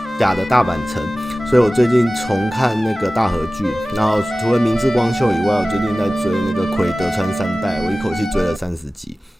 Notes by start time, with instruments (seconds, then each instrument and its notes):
Already playing: viola da gamba D2
0.05 shawm C5
0.28 shawm B4
0.50 shawm C5
0.57 shawm D5
0.63 shawm C5
0.94 shawm C5
1.16 shawm D5
1.40 shawm E5
1.61 shawm F#5
1.68 shawm E5
1.72 shawm F#5
1.84 shawm E5
2.07 shawm F#5
2.28 shawm G5
2.52 shawm A5
2.85 shawm G5
2.96 shawm E5
3.19 shawm D5
3.64 recorder C5, shawm C5
3.68 recorder B4
3.74 recorder C5
3.84 viola da gamba D2, recorder D5, shawm D5
4.09 recorder E5, shawm E5
4.31 shawm F#5
4.53 shawm D5, recorder D5
4.76 shawm E5
4.96 shawm F#5, recorder F#5
5.03 recorder G5
5.08 recorder F#5
5.20 recorder G5, shawm G5
5.42 recorder F#5, shawm F#5
5.64 recorder E5, shawm E5
5.87 shawm D5, recorder D5 E5
6.09 recorder D5
6.32 recorder C5, shawm C5
6.54 recorder D5, shawm D5
6.77 recorder E5, shawm E5
6.83 recorder D5
6.90 recorder E5
6.99 shawm F#5
7.21 shawm D5, recorder E5
7.26 recorder D5
7.44 recorder E5, shawm E5
7.66 recorder F#5, shawm F#5
7.89 shawm G5, recorder G5
8.12 recorder F#5, shawm F#5
8.33 recorder D5, shawm D5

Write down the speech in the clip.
假的大阪城，所以我最近重看那个大河剧。然后除了明智光秀以外，我最近在追那个《葵德川三代》，我一口气追了三十集，